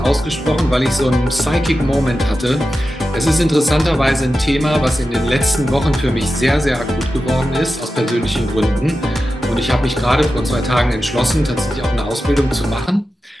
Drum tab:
HH |--o---o---o---o-|--o---o---o---o-|--o---o---o---o-|--o---o---o---o-|
SH |xxxxxxxxxxxxxxxx|xxxxxxxxxxxxxxxx|xxxxxxxxxxxxxxxx|xxxxxxxxxxxxxxxx|
CP |----x-------x---|----x-------x---|----x-------x---|----x-------x---|
SD |------rr-rr-----|-------r-----rr-|------rr-rr-----|-------r------r-|
BD |o---o---o--oo---|o---o---o--oo---|o---o---o--oo---|o---o-----------|

HH |--o---o---o---o-|--o---o---o---o-|
SH |xxxxxxxxxxxxxxxx|xxxxxxxxxxxxxxxx|
CP |----x-------x---|----x-------x---|
SD |------rr-rr-----|-------r-----rr-|
BD |o---o---o--oo---|o---o---o--oo---|